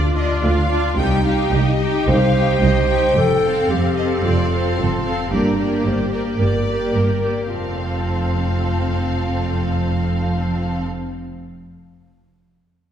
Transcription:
Already playing: cello section D2, double bass section D2, viola section D4 F4, clarinet F4, harp A4, violin section D5
0.15 viola section D4 F4, violin section D5 D#5
0.43 double bass section D2, cello section D2, clarinet F4, violin section F5
0.69 viola section D4 F4, violin section D5
0.97 double bass section C2, cello section C2, viola section D#4 G4, clarinet D#4, violin section G5
1.24 viola section D#4 G4, violin section F5 G5
1.51 double bass section C2, cello section C2, clarinet G4, violin section D#5
1.79 viola section D#4 G4, violin section G5
2.07 double bass section C2, cello section C2, clarinet C5, violin section F5
2.35 viola section D#4 G4, violin section G5
2.61 double bass section C2, cello section C2, violin section D#5
2.88 viola section D#4 G4, violin section G5
3.16 double bass section F1, cello section F2, clarinet A4
3.42 viola section C4 A4, violin section F5
3.69 double bass section F1, cello section F2, clarinet G4, violin section F5
3.96 viola section C4 A4, violin section D#5 F5
4.23 double bass section F1, cello section F2, clarinet F4, violin section D5
4.50 viola section C4 A4, violin section C5 F5
4.78 double bass section F1, cello section F2, clarinet F4, violin section A4
5.04 viola section C4 A4, violin section F5
5.31 double bass section G1, cello section G2, viola section A#3 G4, clarinet D4, violin section A#4 D5
5.57 viola section A#3 G4, violin section D5
5.84 double bass section G1, cello section G2, clarinet G4, violin section C5
6.11 viola section A#3 G4, violin section A#4 D5
6.39 double bass section G1, cello section G2, clarinet A#4, violin section D5
6.67 viola section A#3 G4, violin section D5
6.93 double bass section G1, cello section G2, violin section A#4
7.21 viola section A#3 G4, violin section D5
7.48 double bass section F1, cello section F2, viola section C4, clarinet F4, violin section A4 F5

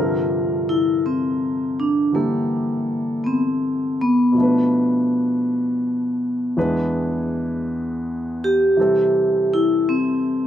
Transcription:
Already playing: grand piano G2 C3 D3 F3 A4, vibraphone F4
0.00 grand piano A#4
0.69 vibraphone E4
1.06 vibraphone C4
1.80 vibraphone D4
2.12 grand piano D3 E3 G3 G4 A4, vibraphone A#3
3.24 vibraphone B3 C4
4.01 vibraphone B3
4.32 grand piano B2 F3
4.37 grand piano A3 D4
4.42 grand piano B4
6.57 grand piano E2 E3 G#3 D4 B4
8.44 vibraphone G4
8.77 grand piano C3 E3 G3 C4
8.81 grand piano A4
9.54 vibraphone E4
9.89 vibraphone C4

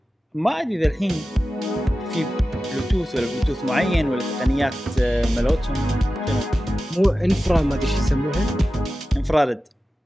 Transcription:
0.84 string section G#3 F#4 B4, kick
1.09 analog synth pad F#3 G#3 B3 D#4 G#4, open hi-hat, high conga
1.36 kick
1.62 open hi-hat
1.75 high conga
1.87 kick, low conga
2.13 open hi-hat
2.39 analog synth pad F#3 G#3 B3 D#4 G#4, kick
2.53 high conga, low conga
2.64 open hi-hat
2.79 low conga
2.90 kick
3.16 analog synth pad F#3 G#3 B3 D#4 G#4, open hi-hat, high conga
3.42 kick
3.68 open hi-hat
3.82 high conga
3.94 kick, low conga
4.20 open hi-hat
4.46 analog synth pad F#3 G#3 B3 D#4 G#4, kick
4.60 high conga, low conga
4.72 open hi-hat
4.86 low conga
4.97 analog synth bass G#1, kick, closed hi-hat, crash, shaker
5.12 shaker
5.23 analog synth pad F#3 G#3 B3 D#4 G#4, open hi-hat, high conga, low conga, shaker
5.37 analog synth bass D#1, closed hi-hat, high bongo, shaker
5.49 kick, snare, closed hi-hat, shaker
5.64 closed hi-hat
5.75 analog synth bass G#1, open hi-hat, shaker
5.89 closed hi-hat, high conga, shaker
6.01 analog synth bass G#1, kick, closed hi-hat, shaker
6.16 high bongo
6.27 analog synth bass G#1, open hi-hat, shaker
6.41 closed hi-hat, shaker
6.53 analog synth pad F#3 G#3 B3 D#4 G#4, kick, snare, closed hi-hat, low conga, shaker
6.67 analog synth bass G#1, closed hi-hat, high conga
6.78 open hi-hat, shaker
6.93 closed hi-hat, shaker
7.04 analog synth bass G#1, kick, closed hi-hat, shaker
7.20 shaker
7.29 analog synth pad F#3 G#3 B3 D#4 G#4, open hi-hat, high conga, low conga, shaker
7.45 analog synth bass D#1, closed hi-hat, high bongo, shaker
7.55 kick, snare, closed hi-hat, shaker
7.71 closed hi-hat
7.81 analog synth bass G#1, open hi-hat, shaker
7.96 closed hi-hat, high conga, shaker
8.07 analog synth bass G#1, kick, closed hi-hat, shaker
8.34 analog synth bass G#1, open hi-hat, shaker
8.48 closed hi-hat, high bongo, low conga, shaker
8.59 analog synth pad F#3 G#3 B3 D#4 G#4, kick, snare, closed hi-hat, shaker
8.74 analog synth bass G#1, closed hi-hat, high conga
8.85 open hi-hat, shaker
9.00 closed hi-hat, shaker
9.11 analog synth bass F#1, kick, closed hi-hat, shaker
9.26 shaker

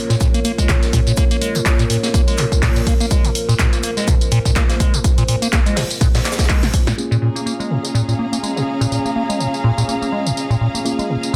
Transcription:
Already playing: analog synth pad A#3 F4 A#4 C#5
0.09 acid bass A#2, snare, closed hi-hat, tambourine
0.20 acid bass A#2, kick, closed hi-hat, tambourine, shaker
0.34 acid bass A#3, closed hi-hat, tambourine
0.45 acid bass A#3, open hi-hat, shaker
0.58 acid bass G#3, kick, closed hi-hat, tambourine
0.69 acid bass A#2, kick, snare, clap, closed hi-hat, tambourine, shaker
0.83 snare, closed hi-hat, tambourine
0.93 acid bass A#2, kick, open hi-hat, shaker
1.07 acid bass A#2, closed hi-hat, tambourine
1.17 acid bass A#3, kick, closed hi-hat, tambourine, shaker
1.31 acid bass A#3, closed hi-hat, tambourine
1.41 acid bass G#3, open hi-hat, shaker
1.55 acid bass A#2, closed hi-hat, tambourine
1.66 kick, snare, clap, closed hi-hat, tambourine, shaker
1.79 acid bass A#2, closed hi-hat, tambourine
1.90 acid bass A#2, open hi-hat, shaker
2.03 acid bass A#3, snare, closed hi-hat, tambourine
2.14 acid bass A#3, kick, closed hi-hat, tambourine, shaker
2.28 acid bass G#3, open hi-hat, tambourine
2.38 acid bass A#2, clap, open hi-hat, shaker
2.52 kick, closed hi-hat, tambourine
2.62 acid bass A#2, kick, snare, clap, closed hi-hat, open hi-hat, tambourine
2.76 acid bass A#2, closed hi-hat, tambourine
2.87 acid bass A#3, kick, open hi-hat, shaker
3.00 acid bass A#3, closed hi-hat, tambourine
3.11 acid bass G#3, analog synth pad C5, kick, closed hi-hat, tambourine, shaker
3.24 acid bass A#2, closed hi-hat, tambourine
3.35 open hi-hat, shaker
3.49 acid bass A#2, tambourine
3.59 acid bass A#2, kick, snare, clap, closed hi-hat, tambourine, shaker
3.73 acid bass A#3, closed hi-hat, tambourine
3.83 acid bass A#3, open hi-hat, shaker
3.97 acid bass G#3, snare, closed hi-hat, tambourine
4.07 acid bass A#2, kick, closed hi-hat, tambourine, shaker
4.21 closed hi-hat, tambourine
4.32 acid bass A#2, open hi-hat, shaker
4.45 acid bass A#2, kick, closed hi-hat, tambourine
4.56 acid bass A#3, kick, snare, clap, closed hi-hat, tambourine, shaker
4.69 acid bass A#3, snare, closed hi-hat, tambourine
4.80 acid bass G#3, kick, open hi-hat, shaker
4.94 acid bass A#2, closed hi-hat, tambourine
5.04 kick, closed hi-hat, tambourine, shaker
5.18 acid bass A#2, closed hi-hat, tambourine
5.28 acid bass A#2, open hi-hat, shaker
5.42 acid bass A#3, closed hi-hat, tambourine
5.52 acid bass A#3, kick, snare, clap, closed hi-hat, tambourine, shaker
5.66 acid bass G#3, closed hi-hat, tambourine
5.76 acid bass A#2, snare, open hi-hat
5.91 closed hi-hat, tambourine
6.01 acid bass A#2, kick, closed hi-hat, tambourine, shaker
6.14 acid bass A#2, snare, open hi-hat, tambourine
6.25 acid bass A#3, snare, clap, open hi-hat, shaker
6.32 snare, shaker
6.38 acid bass A#3, kick, snare, closed hi-hat, tambourine, shaker
6.44 snare, shaker
6.49 acid bass G#3, kick, snare, clap, closed hi-hat, open hi-hat, tambourine
6.63 acid bass A#2, snare, closed hi-hat, tambourine
6.74 kick, open hi-hat, shaker
6.87 acid bass A#2, snare, closed hi-hat, tambourine
6.98 analog synth pad A#3 F4 G#4 C#5, tine electric piano A#3 C#4 F4 G#4, string section C#4, tambourine
7.11 acid bass A#2, string section G#4, tambourine
7.22 acid bass A#2, string section A#5
7.35 acid bass A#3, string section F5, tambourine
7.46 acid bass A#3, tambourine
7.60 acid bass G#3, tambourine
7.70 acid bass A#2
7.83 snare, tambourine
7.94 acid bass A#2, tambourine
8.08 acid bass A#2, tambourine
8.19 acid bass A#3
8.32 acid bass A#3, closed hi-hat, tambourine
8.43 acid bass G#3, tambourine
8.56 acid bass A#2, snare, tambourine
8.81 acid bass A#2, tambourine
8.91 acid bass A#2, tambourine
9.05 acid bass A#3, tambourine
9.16 acid bass A#3
9.29 acid bass G#3, closed hi-hat, tambourine
9.40 acid bass A#2, tambourine
9.54 tambourine
9.64 acid bass A#2
9.78 acid bass A#2, snare, tambourine
9.88 acid bass A#3, tambourine
10.02 acid bass A#3, tambourine
10.12 acid bass G#3
10.26 acid bass A#2, tambourine
10.37 open hi-hat, tambourine
10.50 acid bass A#2, tambourine
10.61 acid bass A#2, shaker
10.74 acid bass A#3, tambourine
10.85 acid bass A#3, tine electric piano A#3 C#4 F4 G#4, tambourine, shaker
10.99 acid bass G#3, tambourine
11.09 acid bass A#2, shaker
11.23 tambourine

